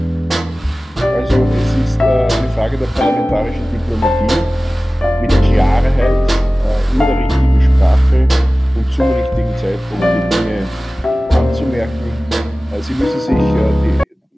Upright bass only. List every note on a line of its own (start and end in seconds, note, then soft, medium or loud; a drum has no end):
0.00 0.59 E2 medium
0.63 0.94 D2 soft
0.97 1.28 B1 medium
1.29 2.92 A1 medium
2.96 muted upright bass stroke soft
3.29 5.25 E1 medium
5.29 7.26 F1 medium
7.29 9.27 C2 medium
9.32 10.96 A#1 medium
10.97 muted upright bass stroke soft
11.30 12.94 D2 medium
12.98 muted upright bass stroke soft
13.32 14.03 C#2 medium